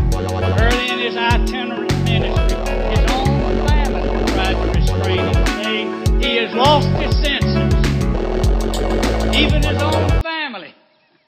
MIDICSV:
0, 0, Header, 1, 8, 480
1, 0, Start_track
1, 0, Key_signature, 3, "minor"
1, 0, Tempo, 594059
1, 1058, Time_signature, 4, 2, 24, 8
1, 8251, End_track
2, 0, Start_track
2, 0, Title_t, "Ambient pad"
2, 0, Program_c, 0, 92
2, 0, Note_on_c, 0, 66, 88
2, 0, Note_on_c, 0, 73, 99
2, 79, Note_on_c, 0, 78, 83
2, 764, Note_on_c, 0, 69, 94
2, 8251, Note_off_c, 0, 66, 0
2, 8251, Note_off_c, 0, 69, 0
2, 8251, Note_off_c, 0, 73, 0
2, 8251, Note_off_c, 0, 78, 0
2, 8251, End_track
3, 0, Start_track
3, 0, Title_t, "Analog synth pad"
3, 0, Program_c, 1, 89
3, 0, Note_on_c, 1, 57, 82
3, 0, Note_on_c, 1, 64, 73
3, 0, Note_on_c, 1, 66, 92
3, 6812, Note_off_c, 1, 66, 0
3, 6816, Note_on_c, 1, 71, 91
3, 8251, Note_off_c, 1, 57, 0
3, 8251, Note_off_c, 1, 64, 0
3, 8251, Note_off_c, 1, 71, 0
3, 8251, End_track
4, 0, Start_track
4, 0, Title_t, "Tine electric piano"
4, 0, Program_c, 2, 4
4, 1055, Note_on_c, 2, 57, 85
4, 1055, Note_on_c, 2, 64, 75
4, 1056, Note_on_c, 2, 66, 77
4, 1056, Note_on_c, 2, 68, 94
4, 1195, Note_off_c, 2, 57, 0
4, 1195, Note_off_c, 2, 64, 0
4, 1196, Note_off_c, 2, 66, 0
4, 1196, Note_off_c, 2, 68, 0
4, 1430, Note_on_c, 2, 64, 73
4, 1432, Note_on_c, 2, 57, 81
4, 1432, Note_on_c, 2, 66, 72
4, 1433, Note_on_c, 2, 68, 86
4, 1542, Note_off_c, 2, 57, 0
4, 1542, Note_off_c, 2, 64, 0
4, 1543, Note_off_c, 2, 66, 0
4, 1543, Note_off_c, 2, 68, 0
4, 2977, Note_on_c, 2, 64, 71
4, 2978, Note_on_c, 2, 57, 78
4, 2978, Note_on_c, 2, 66, 71
4, 2978, Note_on_c, 2, 68, 86
4, 3181, Note_off_c, 2, 64, 0
4, 3182, Note_off_c, 2, 57, 0
4, 3182, Note_off_c, 2, 66, 0
4, 3182, Note_off_c, 2, 68, 0
4, 3354, Note_on_c, 2, 57, 81
4, 3354, Note_on_c, 2, 66, 70
4, 3354, Note_on_c, 2, 68, 86
4, 3355, Note_on_c, 2, 64, 72
4, 3463, Note_off_c, 2, 57, 0
4, 3463, Note_off_c, 2, 66, 0
4, 3463, Note_off_c, 2, 68, 0
4, 3464, Note_off_c, 2, 64, 0
4, 4897, Note_on_c, 2, 57, 85
4, 4898, Note_on_c, 2, 64, 77
4, 4898, Note_on_c, 2, 68, 91
4, 4899, Note_on_c, 2, 66, 79
4, 5036, Note_off_c, 2, 57, 0
4, 5037, Note_off_c, 2, 64, 0
4, 5037, Note_off_c, 2, 66, 0
4, 5037, Note_off_c, 2, 68, 0
4, 5274, Note_on_c, 2, 57, 78
4, 5274, Note_on_c, 2, 64, 70
4, 5274, Note_on_c, 2, 66, 73
4, 5274, Note_on_c, 2, 68, 84
4, 5383, Note_off_c, 2, 57, 0
4, 5383, Note_off_c, 2, 64, 0
4, 5383, Note_off_c, 2, 66, 0
4, 5384, Note_off_c, 2, 68, 0
4, 6232, Note_on_c, 2, 68, 84
4, 6233, Note_on_c, 2, 64, 67
4, 6233, Note_on_c, 2, 66, 68
4, 6234, Note_on_c, 2, 57, 73
4, 6342, Note_off_c, 2, 68, 0
4, 6343, Note_off_c, 2, 57, 0
4, 6343, Note_off_c, 2, 64, 0
4, 6343, Note_off_c, 2, 66, 0
4, 6472, Note_on_c, 2, 64, 89
4, 6472, Note_on_c, 2, 68, 106
4, 6473, Note_on_c, 2, 57, 99
4, 6474, Note_on_c, 2, 66, 90
4, 6793, Note_off_c, 2, 57, 0
4, 6793, Note_off_c, 2, 64, 0
4, 6793, Note_off_c, 2, 66, 0
4, 6793, Note_off_c, 2, 68, 0
4, 6815, Note_on_c, 2, 66, 69
4, 6816, Note_on_c, 2, 57, 76
4, 6816, Note_on_c, 2, 64, 70
4, 6817, Note_on_c, 2, 68, 86
4, 7021, Note_off_c, 2, 57, 0
4, 7021, Note_off_c, 2, 64, 0
4, 7021, Note_off_c, 2, 66, 0
4, 7022, Note_off_c, 2, 68, 0
4, 7192, Note_on_c, 2, 57, 79
4, 7192, Note_on_c, 2, 64, 71
4, 7192, Note_on_c, 2, 68, 85
4, 7193, Note_on_c, 2, 66, 72
4, 7303, Note_off_c, 2, 57, 0
4, 7303, Note_off_c, 2, 64, 0
4, 7303, Note_off_c, 2, 66, 0
4, 7303, Note_off_c, 2, 68, 0
4, 8251, End_track
5, 0, Start_track
5, 0, Title_t, "Tenor saxophone"
5, 0, Program_c, 3, 66
5, 338, Note_on_c, 3, 64, 90
5, 425, Note_off_c, 3, 64, 0
5, 477, Note_on_c, 3, 64, 80
5, 542, Note_off_c, 3, 64, 0
5, 583, Note_on_c, 3, 66, 88
5, 667, Note_off_c, 3, 66, 0
5, 718, Note_on_c, 3, 66, 80
5, 783, Note_off_c, 3, 66, 0
5, 1912, Note_on_c, 3, 64, 95
5, 1980, Note_off_c, 3, 64, 0
5, 2015, Note_on_c, 3, 64, 77
5, 2103, Note_off_c, 3, 64, 0
5, 2150, Note_on_c, 3, 61, 91
5, 2219, Note_off_c, 3, 61, 0
5, 2255, Note_on_c, 3, 61, 76
5, 2343, Note_off_c, 3, 61, 0
5, 2395, Note_on_c, 3, 61, 92
5, 2461, Note_off_c, 3, 61, 0
5, 2500, Note_on_c, 3, 61, 77
5, 2585, Note_off_c, 3, 61, 0
5, 4180, Note_on_c, 3, 64, 92
5, 4265, Note_off_c, 3, 64, 0
5, 4316, Note_on_c, 3, 64, 79
5, 4382, Note_off_c, 3, 64, 0
5, 4418, Note_on_c, 3, 66, 91
5, 4505, Note_off_c, 3, 66, 0
5, 4559, Note_on_c, 3, 66, 81
5, 4623, Note_off_c, 3, 66, 0
5, 5035, Note_on_c, 3, 61, 96
5, 5205, Note_off_c, 3, 61, 0
5, 5282, Note_on_c, 3, 64, 95
5, 5448, Note_off_c, 3, 64, 0
5, 6102, Note_on_c, 3, 64, 91
5, 6186, Note_off_c, 3, 64, 0
5, 6236, Note_on_c, 3, 64, 80
5, 6302, Note_off_c, 3, 64, 0
5, 8021, Note_on_c, 3, 64, 88
5, 8106, Note_off_c, 3, 64, 0
5, 8155, Note_on_c, 3, 64, 79
5, 8221, Note_off_c, 3, 64, 0
5, 8251, End_track
6, 0, Start_track
6, 0, Title_t, "Wobble bass"
6, 0, Program_c, 4, 39
6, 97, Note_on_c, 4, 42, 96
6, 321, Note_off_c, 4, 42, 0
6, 336, Note_on_c, 4, 42, 99
6, 560, Note_off_c, 4, 42, 0
6, 1777, Note_on_c, 4, 28, 101
6, 2481, Note_off_c, 4, 28, 0
6, 2496, Note_on_c, 4, 28, 98
6, 2610, Note_off_c, 4, 28, 0
6, 2739, Note_on_c, 4, 30, 98
6, 2962, Note_off_c, 4, 30, 0
6, 2978, Note_on_c, 4, 30, 96
6, 3441, Note_off_c, 4, 30, 0
6, 3460, Note_on_c, 4, 33, 98
6, 3813, Note_off_c, 4, 33, 0
6, 3939, Note_on_c, 4, 42, 94
6, 4162, Note_off_c, 4, 42, 0
6, 4179, Note_on_c, 4, 42, 95
6, 4402, Note_off_c, 4, 42, 0
6, 5616, Note_on_c, 4, 30, 98
6, 5731, Note_off_c, 4, 30, 0
6, 6580, Note_on_c, 4, 28, 99
6, 6802, Note_off_c, 4, 28, 0
6, 6817, Note_on_c, 4, 30, 96
6, 7281, Note_off_c, 4, 30, 0
6, 7298, Note_on_c, 4, 33, 100
6, 7651, Note_off_c, 4, 33, 0
6, 7780, Note_on_c, 4, 42, 95
6, 8003, Note_off_c, 4, 42, 0
6, 8021, Note_on_c, 4, 42, 98
6, 8243, Note_off_c, 4, 42, 0
6, 8251, End_track
7, 0, Start_track
7, 0, Title_t, "Slap bass"
7, 0, Program_c, 5, 36
7, 0, Note_on_c, 5, 28, 95
7, 81, Note_off_c, 5, 28, 0
7, 1536, Note_on_c, 5, 30, 97
7, 1761, Note_off_c, 5, 30, 0
7, 2631, Note_on_c, 5, 37, 98
7, 2720, Note_off_c, 5, 37, 0
7, 3830, Note_on_c, 5, 28, 96
7, 3920, Note_off_c, 5, 28, 0
7, 5375, Note_on_c, 5, 30, 97
7, 5600, Note_off_c, 5, 30, 0
7, 5992, Note_on_c, 5, 37, 94
7, 6451, Note_off_c, 5, 37, 0
7, 6471, Note_on_c, 5, 35, 96
7, 6560, Note_off_c, 5, 35, 0
7, 7672, Note_on_c, 5, 28, 95
7, 7761, Note_off_c, 5, 28, 0
7, 8251, End_track
8, 0, Start_track
8, 0, Title_t, "Drums"
8, 97, Note_on_c, 9, 42, 80
8, 178, Note_off_c, 9, 42, 0
8, 233, Note_on_c, 9, 42, 57
8, 313, Note_off_c, 9, 42, 0
8, 471, Note_on_c, 9, 36, 112
8, 472, Note_on_c, 9, 42, 38
8, 552, Note_off_c, 9, 36, 0
8, 552, Note_off_c, 9, 42, 0
8, 576, Note_on_c, 9, 38, 118
8, 576, Note_on_c, 9, 42, 84
8, 657, Note_off_c, 9, 38, 0
8, 657, Note_off_c, 9, 42, 0
8, 712, Note_on_c, 9, 42, 54
8, 793, Note_off_c, 9, 42, 0
8, 816, Note_on_c, 9, 37, 42
8, 897, Note_off_c, 9, 37, 0
8, 951, Note_on_c, 9, 37, 43
8, 1032, Note_off_c, 9, 37, 0
8, 1055, Note_on_c, 9, 36, 123
8, 1056, Note_on_c, 9, 42, 84
8, 1136, Note_off_c, 9, 36, 0
8, 1137, Note_off_c, 9, 42, 0
8, 1189, Note_on_c, 9, 42, 57
8, 1270, Note_off_c, 9, 42, 0
8, 1429, Note_on_c, 9, 37, 54
8, 1510, Note_off_c, 9, 37, 0
8, 1534, Note_on_c, 9, 38, 122
8, 1534, Note_on_c, 9, 42, 83
8, 1615, Note_off_c, 9, 38, 0
8, 1615, Note_off_c, 9, 42, 0
8, 1668, Note_on_c, 9, 42, 54
8, 1749, Note_off_c, 9, 42, 0
8, 1910, Note_on_c, 9, 36, 112
8, 1991, Note_off_c, 9, 36, 0
8, 2013, Note_on_c, 9, 42, 79
8, 2094, Note_off_c, 9, 42, 0
8, 2150, Note_on_c, 9, 42, 57
8, 2231, Note_off_c, 9, 42, 0
8, 2390, Note_on_c, 9, 37, 54
8, 2390, Note_on_c, 9, 42, 41
8, 2391, Note_on_c, 9, 36, 112
8, 2470, Note_off_c, 9, 37, 0
8, 2470, Note_off_c, 9, 42, 0
8, 2472, Note_off_c, 9, 36, 0
8, 2492, Note_on_c, 9, 38, 125
8, 2492, Note_on_c, 9, 42, 86
8, 2573, Note_off_c, 9, 38, 0
8, 2573, Note_off_c, 9, 42, 0
8, 2629, Note_on_c, 9, 42, 54
8, 2710, Note_off_c, 9, 42, 0
8, 2974, Note_on_c, 9, 42, 81
8, 2977, Note_on_c, 9, 36, 125
8, 3055, Note_off_c, 9, 42, 0
8, 3058, Note_off_c, 9, 36, 0
8, 3111, Note_on_c, 9, 42, 55
8, 3192, Note_off_c, 9, 42, 0
8, 3352, Note_on_c, 9, 37, 53
8, 3433, Note_off_c, 9, 37, 0
8, 3457, Note_on_c, 9, 38, 123
8, 3457, Note_on_c, 9, 42, 83
8, 3538, Note_off_c, 9, 38, 0
8, 3538, Note_off_c, 9, 42, 0
8, 3593, Note_on_c, 9, 42, 55
8, 3674, Note_off_c, 9, 42, 0
8, 3831, Note_on_c, 9, 36, 113
8, 3912, Note_off_c, 9, 36, 0
8, 3937, Note_on_c, 9, 42, 82
8, 4017, Note_off_c, 9, 42, 0
8, 4072, Note_on_c, 9, 42, 55
8, 4153, Note_off_c, 9, 42, 0
8, 4311, Note_on_c, 9, 36, 114
8, 4312, Note_on_c, 9, 42, 39
8, 4392, Note_off_c, 9, 36, 0
8, 4393, Note_off_c, 9, 42, 0
8, 4419, Note_on_c, 9, 38, 125
8, 4419, Note_on_c, 9, 42, 83
8, 4500, Note_off_c, 9, 38, 0
8, 4500, Note_off_c, 9, 42, 0
8, 4553, Note_on_c, 9, 42, 52
8, 4634, Note_off_c, 9, 42, 0
8, 4792, Note_on_c, 9, 37, 40
8, 4873, Note_off_c, 9, 37, 0
8, 4895, Note_on_c, 9, 42, 77
8, 4897, Note_on_c, 9, 36, 123
8, 4976, Note_off_c, 9, 42, 0
8, 4977, Note_off_c, 9, 36, 0
8, 5032, Note_on_c, 9, 42, 52
8, 5112, Note_off_c, 9, 42, 0
8, 5272, Note_on_c, 9, 37, 52
8, 5353, Note_off_c, 9, 37, 0
8, 5375, Note_on_c, 9, 38, 123
8, 5375, Note_on_c, 9, 42, 81
8, 5456, Note_off_c, 9, 38, 0
8, 5456, Note_off_c, 9, 42, 0
8, 5511, Note_on_c, 9, 42, 51
8, 5592, Note_off_c, 9, 42, 0
8, 5751, Note_on_c, 9, 36, 113
8, 5751, Note_on_c, 9, 42, 37
8, 5832, Note_off_c, 9, 36, 0
8, 5832, Note_off_c, 9, 42, 0
8, 5856, Note_on_c, 9, 42, 75
8, 5937, Note_off_c, 9, 42, 0
8, 5991, Note_on_c, 9, 42, 55
8, 6072, Note_off_c, 9, 42, 0
8, 6231, Note_on_c, 9, 36, 117
8, 6232, Note_on_c, 9, 37, 51
8, 6232, Note_on_c, 9, 42, 37
8, 6311, Note_off_c, 9, 36, 0
8, 6313, Note_off_c, 9, 37, 0
8, 6313, Note_off_c, 9, 42, 0
8, 6338, Note_on_c, 9, 38, 127
8, 6338, Note_on_c, 9, 42, 82
8, 6419, Note_off_c, 9, 38, 0
8, 6419, Note_off_c, 9, 42, 0
8, 6471, Note_on_c, 9, 36, 63
8, 6473, Note_on_c, 9, 42, 51
8, 6551, Note_off_c, 9, 36, 0
8, 6554, Note_off_c, 9, 42, 0
8, 6816, Note_on_c, 9, 36, 124
8, 6819, Note_on_c, 9, 42, 76
8, 6819, Note_on_c, 9, 54, 42
8, 6897, Note_off_c, 9, 36, 0
8, 6899, Note_off_c, 9, 42, 0
8, 6899, Note_off_c, 9, 54, 0
8, 6953, Note_on_c, 9, 42, 53
8, 6953, Note_on_c, 9, 54, 21
8, 7034, Note_off_c, 9, 42, 0
8, 7034, Note_off_c, 9, 54, 0
8, 7059, Note_on_c, 9, 54, 74
8, 7139, Note_off_c, 9, 54, 0
8, 7194, Note_on_c, 9, 37, 53
8, 7194, Note_on_c, 9, 54, 33
8, 7275, Note_off_c, 9, 37, 0
8, 7275, Note_off_c, 9, 54, 0
8, 7299, Note_on_c, 9, 38, 119
8, 7299, Note_on_c, 9, 42, 77
8, 7299, Note_on_c, 9, 54, 43
8, 7380, Note_off_c, 9, 38, 0
8, 7380, Note_off_c, 9, 42, 0
8, 7380, Note_off_c, 9, 54, 0
8, 7435, Note_on_c, 9, 42, 50
8, 7435, Note_on_c, 9, 54, 21
8, 7516, Note_off_c, 9, 42, 0
8, 7516, Note_off_c, 9, 54, 0
8, 7539, Note_on_c, 9, 54, 74
8, 7620, Note_off_c, 9, 54, 0
8, 7672, Note_on_c, 9, 36, 106
8, 7673, Note_on_c, 9, 54, 33
8, 7753, Note_off_c, 9, 36, 0
8, 7754, Note_off_c, 9, 54, 0
8, 7777, Note_on_c, 9, 42, 76
8, 7777, Note_on_c, 9, 54, 41
8, 7858, Note_off_c, 9, 42, 0
8, 7858, Note_off_c, 9, 54, 0
8, 7913, Note_on_c, 9, 42, 54
8, 7913, Note_on_c, 9, 54, 22
8, 7994, Note_off_c, 9, 42, 0
8, 7994, Note_off_c, 9, 54, 0
8, 8018, Note_on_c, 9, 54, 73
8, 8099, Note_off_c, 9, 54, 0
8, 8151, Note_on_c, 9, 42, 36
8, 8151, Note_on_c, 9, 54, 33
8, 8153, Note_on_c, 9, 36, 110
8, 8232, Note_off_c, 9, 42, 0
8, 8232, Note_off_c, 9, 54, 0
8, 8233, Note_off_c, 9, 36, 0
8, 8251, End_track
0, 0, End_of_file